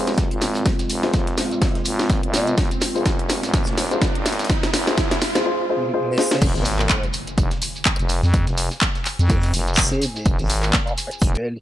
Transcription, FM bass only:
0.00 0.29 F1 medium
0.31 0.64 G#1 loud
0.90 1.12 F1 medium
1.14 1.36 F1 medium
1.86 2.21 G#1 medium
2.23 2.56 G#1 loud
2.58 2.69 F1 medium
2.95 3.41 F1 loud
3.43 3.65 F1 loud
3.67 4.13 F1 medium
4.15 4.48 G#1 loud
4.74 4.96 F1 medium
4.98 5.20 F1 loud
6.42 6.53 F1 loud
6.55 6.88 G#1 loud
7.38 7.49 F1 loud
7.99 8.21 F1 loud
8.23 8.45 F2 loud
8.47 8.69 F1 loud
9.19 9.52 F2 loud
9.54 9.89 F1 loud
10.26 10.37 F1 loud
10.39 10.72 G#1 loud
11.22 11.33 F1 loud

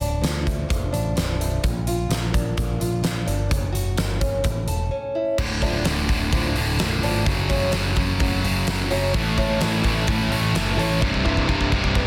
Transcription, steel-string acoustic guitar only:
0.00 0.92 D2 medium
0.00 0.91 D4 medium
0.21 0.68 F3 medium
0.45 1.39 A3 medium
0.69 1.14 F3 medium
0.92 1.63 D4 medium
1.15 1.63 F3 medium
1.40 1.63 A3 medium
1.64 2.81 A#2 medium
1.87 2.79 F4 medium
2.11 2.56 A#3 medium
2.34 3.25 D4 medium
2.57 3.02 A#3 medium
2.80 3.51 F4 medium
3.03 3.50 A#3 medium
3.26 3.50 D4 medium
3.49 4.43 F#2 medium
3.72 4.44 F#4 medium
3.96 4.44 A#3 medium
4.20 4.44 C#4 medium
4.44 5.38 A2 medium
4.67 5.38 A4 medium
4.91 5.38 C#4 medium
5.15 5.39 E4 medium
5.39 muted steel-string acoustic guitar stroke soft
5.62 5.84 D3 medium
5.62 5.84 F3 medium
5.62 5.85 A3 medium
5.62 5.85 D4 medium
5.85 muted steel-string acoustic guitar stroke soft
6.09 muted steel-string acoustic guitar stroke soft
6.32 6.56 D3 medium
6.32 6.56 F3 medium
6.32 6.55 A3 medium
6.32 6.55 D4 medium
6.56 muted steel-string acoustic guitar stroke soft
6.80 muted steel-string acoustic guitar stroke soft
7.03 7.26 D3 medium
7.03 7.26 F3 medium
7.03 7.25 A3 medium
7.03 7.27 D4 medium
7.26 muted steel-string acoustic guitar stroke soft
7.49 7.72 F#3 medium
7.49 7.72 A3 medium
7.49 7.72 C#4 medium
7.49 7.73 F#4 loud
7.73 muted steel-string acoustic guitar stroke soft
7.97 muted steel-string acoustic guitar stroke soft
8.20 8.43 F#3 medium
8.20 8.43 A3 medium
8.20 8.43 C#4 medium
8.20 8.43 F#4 medium
8.44 muted steel-string acoustic guitar stroke soft
8.67 muted steel-string acoustic guitar stroke soft
8.90 9.13 F#3 medium
8.90 9.12 A3 medium
8.90 9.13 C#4 medium
8.90 9.14 F#4 medium
9.13 muted steel-string acoustic guitar stroke soft
9.37 9.59 A3 medium
9.37 9.60 C#4 medium
9.37 9.60 E4 medium
9.37 9.61 A4 loud
9.61 muted steel-string acoustic guitar stroke soft
9.84 muted steel-string acoustic guitar stroke soft
10.08 10.30 A3 medium
10.08 10.30 C#4 medium
10.08 10.30 E4 loud
10.08 10.29 A4 loud
10.31 muted steel-string acoustic guitar stroke soft
10.54 muted steel-string acoustic guitar stroke soft
10.78 11.01 A3 medium
10.78 11.01 C#4 medium
10.78 11.01 E4 medium
10.78 11.01 A4 medium
11.01 muted steel-string acoustic guitar stroke soft
11.24 11.46 G2 medium
11.24 11.47 C3 medium
11.24 11.47 E3 medium
11.24 11.47 E4 loud
11.48 muted steel-string acoustic guitar stroke soft
11.72 muted steel-string acoustic guitar stroke medium
11.94 12.07 G2 medium
11.94 12.07 C3 medium
11.94 12.07 E3 loud
11.94 12.07 E4 medium

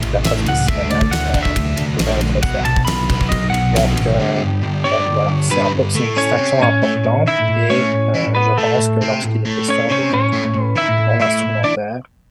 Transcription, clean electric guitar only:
0.26 0.32 E5 loud
0.48 0.69 F#5 loud
0.69 0.91 E5 medium
0.91 1.13 D5 medium
1.11 1.42 F#5 loud
1.43 1.84 E5 medium
2.43 2.64 F#5 medium
2.65 2.84 A5 loud
2.85 3.31 B5 loud
3.29 3.49 D#5 medium
3.50 4.13 F#5 medium
4.84 5.32 D5 loud
5.32 5.51 C#5 loud
5.51 5.71 B4 medium
6.17 6.57 C#4 medium
6.17 6.61 C#5 loud
6.62 7.23 C#4 medium
6.62 7.23 C#5 medium
7.27 7.68 E4 medium
7.27 7.72 E5 loud
7.70 8.32 C#4 medium
7.70 8.34 C#5 loud
8.35 8.56 B3 medium
8.35 8.58 B4 medium
8.57 9.19 A3 medium
8.57 9.19 A4 medium
9.69 9.88 C#4 medium
9.69 9.91 C#5 medium
9.90 10.10 C#4 medium
9.90 10.12 C#5 medium
10.13 10.74 C#4 medium
10.13 10.64 C#5 medium
10.64 10.80 B4 medium
10.77 11.18 E4 medium
10.77 11.21 E5 loud
11.22 11.62 E4 medium
11.22 11.66 E5 loud
11.64 11.76 D4 medium
11.64 11.76 D5 loud

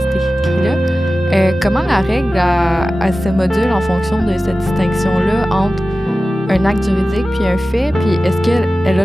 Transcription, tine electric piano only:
0.00 0.35 C3 medium
0.00 0.35 E3 medium
0.00 0.36 G3 medium
0.00 0.36 A#3 medium
0.00 0.36 E4 medium
0.43 2.69 D3 medium
0.43 2.70 F3 medium
0.43 2.70 A3 medium
0.43 2.70 C4 medium
0.43 2.71 F4 loud
2.78 4.57 D3 medium
2.78 4.57 F3 medium
2.78 4.58 G3 medium
2.78 4.58 C4 medium
2.78 4.58 E5 medium
4.65 5.97 D3 medium
4.65 5.98 F3 medium
4.65 5.98 G3 medium
4.65 5.98 A#3 medium
4.65 5.99 F4 medium
6.05 7.85 C3 medium
6.05 7.85 E3 medium
6.05 7.86 G3 medium
6.05 7.86 A#3 medium
6.05 7.86 E4 medium
7.93 9.02 D3 medium
7.93 9.02 F3 medium
7.93 9.02 A3 medium
7.93 9.02 C4 medium
7.93 9.02 F4 loud

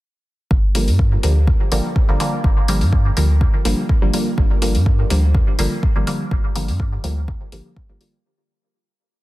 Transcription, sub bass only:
0.51 0.89 G1 loud
0.88 1.17 G2 loud
1.23 1.54 D2 medium
1.72 1.80 G1 loud
2.09 2.16 G1 loud
2.44 2.83 G1 loud
2.81 3.11 G2 loud
3.17 3.47 D2 medium
3.65 3.74 G1 loud
4.02 4.10 G1 loud
4.38 4.76 G1 loud
4.75 5.04 G2 loud
5.10 5.41 D2 medium
5.59 5.67 G1 loud
5.96 6.04 G1 loud
6.31 6.70 G1 loud
6.68 6.98 G2 loud
7.04 7.34 D2 medium
7.52 7.61 G1 loud
7.89 7.97 G1 loud

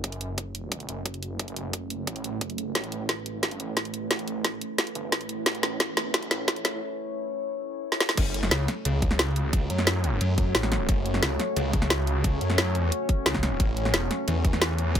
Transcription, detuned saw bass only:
0.04 0.87 F#1 loud
0.89 1.38 F#1 loud
1.39 1.89 F#1 loud
1.90 2.06 F#1 loud
2.07 2.40 A1 medium
2.41 2.74 F#1 medium
2.75 3.34 A1 loud
3.34 3.58 G#1 loud
3.60 4.09 A1 loud
4.11 4.60 A1 loud
4.95 5.11 G1 medium
5.12 5.45 A1 loud
5.46 6.30 A1 loud
6.31 6.80 A1 loud
8.17 8.50 F#1 loud
8.51 8.67 C#2 loud
8.85 9.69 C#2 loud
9.70 10.19 F#2 loud
10.21 10.53 F#2 medium
10.55 10.87 A1 loud
10.89 11.21 F#1 loud
11.23 11.38 C#2 medium
11.56 12.40 C#2 medium
12.41 12.91 F#2 loud
13.26 13.58 C#2 loud
13.60 13.92 A1 loud
13.94 14.09 E1 loud
14.28 14.99 E2 medium

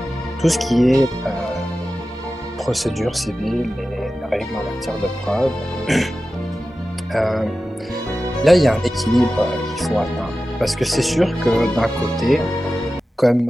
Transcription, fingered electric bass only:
0.06 0.22 C2 medium
0.24 0.68 D2 medium
0.68 1.05 A1 medium
1.11 1.33 A#1 medium
1.37 1.52 D2 medium
1.55 1.98 F2 medium
1.98 2.35 D2 medium
2.42 2.79 D2 medium
2.85 3.07 D#2 medium
3.11 3.26 C2 medium
3.28 3.65 A#1 medium
3.72 4.09 C2 medium
4.15 4.52 D2 medium
4.58 4.81 C2 medium
4.84 4.99 A1 medium
5.02 5.39 G1 medium
5.46 5.83 F1 medium
5.89 6.26 E1 medium
6.33 6.55 F2 medium
6.60 6.74 D2 medium
6.76 7.13 F2 medium
7.20 7.57 F#2 medium
7.63 7.85 G#2 medium
7.89 8.04 A#2 medium
8.07 8.29 B1 loud
8.33 8.47 G#1 medium
8.50 8.87 F#1 loud
8.93 9.38 F#1 loud
9.37 9.73 D#2 medium
9.80 10.02 E2 loud
10.06 10.20 D#2 loud
10.23 10.60 B1 medium
10.66 11.02 G#1 loud
11.09 11.46 A1 loud
11.53 11.74 A#1 loud
11.78 11.93 C#2 loud
11.96 12.40 E2 loud
12.39 12.75 F#1 loud
12.82 12.99 C#2 medium

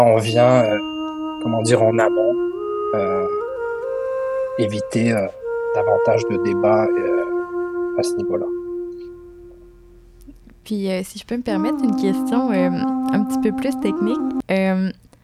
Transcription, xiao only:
0.29 1.72 D#4 medium
1.70 2.59 F4 medium
2.57 3.42 G#4 medium
3.41 3.49 A#4 medium
3.48 3.58 C5 medium
3.57 3.85 A#4 medium
3.83 5.14 C5 medium
5.42 6.21 A#4 medium
6.19 8.85 F4 medium
11.48 11.82 D#4 medium
11.81 13.64 C4 medium
13.65 13.84 C4 medium
13.82 13.98 D#4 medium
13.96 14.12 F4 medium
14.10 14.16 D#4 medium
14.16 14.32 C4 medium
14.16 14.21 D#4 medium
14.32 14.40 C4 medium

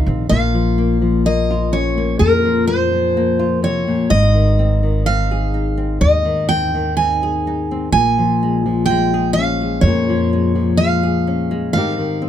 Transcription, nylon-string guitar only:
0.00 0.26 G#2 medium
0.00 0.32 D#3 medium
0.00 0.26 D#4 soft
0.00 1.49 F4 medium
0.08 0.25 C4 medium
0.30 2.20 A#2 medium
0.54 1.00 F3 soft
0.78 1.25 A#3 soft
1.02 2.44 F3 soft
1.26 1.97 A#3 medium
1.50 3.38 F4 medium
1.72 4.05 C#4 medium
1.98 2.69 A#3 soft
2.21 3.62 A#2 medium
2.45 2.91 F3 medium
2.70 3.17 A#3 medium
2.92 4.06 F3 medium
3.17 4.13 A#3 medium
3.39 4.11 F4 medium
3.63 3.87 C3 medium
3.87 4.11 A#2 medium
4.10 6.01 G#2 medium
4.34 4.82 D#3 medium
4.59 5.06 C4 soft
4.83 6.24 D#3 medium
5.07 5.76 C4 medium
5.31 7.23 G#4 medium
5.54 7.44 D#4 soft
5.77 6.49 C4 medium
6.02 7.87 G#2 medium
6.25 6.73 D#3 medium
6.51 6.97 C4 medium
6.74 7.93 D#3 medium
6.98 7.69 C4 medium
7.23 7.97 G#4 medium
7.47 7.88 D#4 medium
7.71 7.88 C4 medium
7.94 9.84 A#2 medium
8.18 8.64 F3 medium
8.43 8.89 G#3 medium
8.66 10.08 F3 medium
8.90 9.61 G#3 medium
9.14 11.02 G#4 medium
9.38 11.26 C#4 medium
9.62 10.32 G#3 medium
9.86 11.75 A#2 medium
10.09 10.54 F3 medium
10.33 10.78 G#3 medium
10.55 11.68 F3 medium
10.79 11.50 G#3 soft
11.03 11.68 G#4 medium
11.27 11.68 C#4 medium
11.51 11.74 G#3 medium
11.74 12.28 G#2 medium
11.74 11.97 D#3 medium
11.74 12.21 C4 medium
11.74 12.28 D#4 medium
11.74 12.28 G4 medium
11.98 12.28 D#3 medium
12.22 12.28 C4 medium

